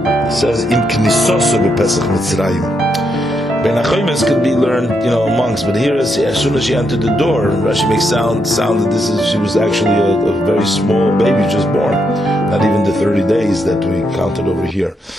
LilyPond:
<<
  \new Staff \with { instrumentName = "Upright piano" } { \time 3/4 \key d \minor \tempo 4 = 86 << { g''4 f''8 e''8 f''8. r16 | r4 g''4 e''4 | d''4 e''8 f''8 e''8. r16 | r4 f''4 a''4 |
r4 d''4 f''4 | r4 d''4 f''8 g''8 | a''2~ a''8 r8 | } \\ { d''4. r4. | r2. | f'4 cis''4. r8 | r2. |
r2. | r2. | cis''2~ cis''8 r8 | } >> }
  \new Staff \with { instrumentName = "Upright piano" } { \clef bass \time 3/4 \key d \minor d,16 bes,16 d16 f16 bes,16 d16 bes,16 bes'16 d16 f16 bes,16 d16 | g,16 d16 bes16 d'16 d16 bes16 d16 d''16 bes16 d'16 d16 bes16 | a,16 f16 a,16 f16 a,16 e16 cis'16 e'16 e16 cis'16 e16 a'16 | d,16 a,16 d16 f16 a,16 d16 a,16 a'16 d16 f16 a,16 d16 |
bes,16 f16 d'16 f'16 f16 d'16 f16 bes'16 d'16 f'16 f16 d'16 | g,16 d16 g16 b16 d16 g16 d16 b'16 g16 b16 d16 g16 | a,16 e16 cis'16 e'16 e16 cis'16 e16 a'16 c16 g16 e'16 g'16 | }
>>